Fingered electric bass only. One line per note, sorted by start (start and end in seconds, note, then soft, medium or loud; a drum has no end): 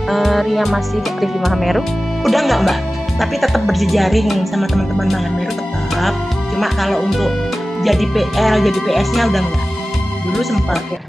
0.65 0.98 G1 medium
1.46 1.79 A1 medium
1.87 2.19 A1 medium
2.50 2.64 B1 medium
2.68 3.00 C#2 medium
3.09 3.27 E2 medium
3.48 muted fingered electric bass stroke soft
3.72 4.04 E2 medium
4.70 5.34 G1 medium
5.74 5.87 G1 medium
5.91 6.23 G1 medium
6.32 6.50 B1 medium
7.12 7.44 G1 medium
7.93 8.25 C2 medium
8.33 8.65 C2 medium
8.97 9.10 C2 medium
9.13 9.46 D2 medium
9.54 9.73 E2 medium
9.94 10.26 G2 medium
10.35 muted fingered electric bass stroke soft
10.58 10.72 B1 medium